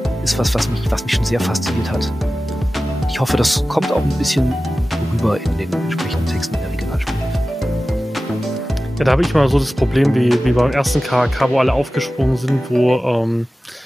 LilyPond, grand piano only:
\new Staff \with { instrumentName = "Grand piano" } { \time 4/4 \key e \minor \tempo 4 = 111 <g c' e' a'>16 r16 <g c' e' a'>16 r16 <g c' e' a'>16 r16 <g c' e' a'>16 r16 <g c' e' a'>16 r16 <g c' e' a'>16 r16 <g c' e' a'>16 r16 <g c' e' a'>16 r16 | <fis c' d' a'>16 r16 <fis c' d' a'>16 r16 <fis c' d' a'>16 r16 <fis c' d' a'>16 r16 <fis c' d' a'>16 r16 <fis c' d' a'>16 r16 <fis c' d' a'>16 r16 <fis c' d' a'>16 r16 | <e b d' g'>16 r16 <e b d' g'>16 r16 <e b d' e'>16 r16 <e b d' g'>16 r16 <e b d' g'>16 r16 <e b d' g'>16 r16 <e b d' fis'>16 r16 <e b d' fis'>16 r16 | <e a c' g'>16 r16 <e a c' g'>16 r16 <e a c' g'>16 r16 <e a c' g'>16 r16 <e a c' d'>16 r16 <e a c' g'>16 r16 <e a c' g'>16 r16 <e a c' g'>16 r16 |
<e a c' g'>16 r16 <e a c' fis'>16 r16 <e a c' g'>16 r16 <e a c' g'>16 r16 <e a c' g'>16 r16 <e a c' g'>16 r16 <e a c' d'>16 r16 <e a c' g'>16 r16 | <e b d' g'>16 r16 <e b d' g'>16 r16 <e b d' g'>16 r16 <e b d' g'>16 r16 <e b d' g'>16 r16 <e b d' g'>16 r16 <e b d' g'>16 r16 <e b d' g'>16 r16 | }